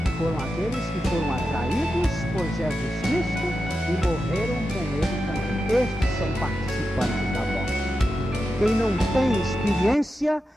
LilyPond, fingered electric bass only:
\new Staff \with { instrumentName = "Fingered electric bass" } { \clef bass \time 6/8 \key a \mixolydian \tempo 4. = 60 a,,4. fis,,8 e,,4 | a,,4. a,,4 e,8 | a,,4 g,,4 g,,4 | fis,,4. fis,,4 cis,8 |
fis,,4. fis,,4 cis,8 | }